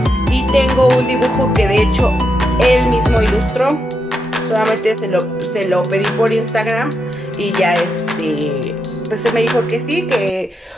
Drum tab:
HH |x-----x-----x-----x-----x-----x-----x-----x-----|x-----o-----x-----x-----x-----x-----x-----x-x-x-|x-----x-----x-----x-----x-----x-----x-----x-----|x-----x-----x-----x-----x-----x-----x-----x-----|
CP |------------------x-----x--------x--------------|------------------x-----x-----------------x-----|------------------x-----x--------x--------------|------------------------x-----------------------|
BD |o-----o-----------------------------------o-----|o-----o-----------------------------o--o--------|------------------------------------------------|------------------------------------------------|

HH |x-----x-----x-----x-----x-----x-----x-----x-----|x-----o-----x-----x-----x-----x-----x-----x-x---|
CP |------------------x-----x--------x--------------|------------------x-----x-----------------x-----|
BD |------------------------------------------------|------------------------------------------------|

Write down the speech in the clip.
Y tengo un dibujo que de hecho él mismo ilustró. Solamente se lo, se lo pedí por Instagram. Y ya este. Pues se me dijo que sí, que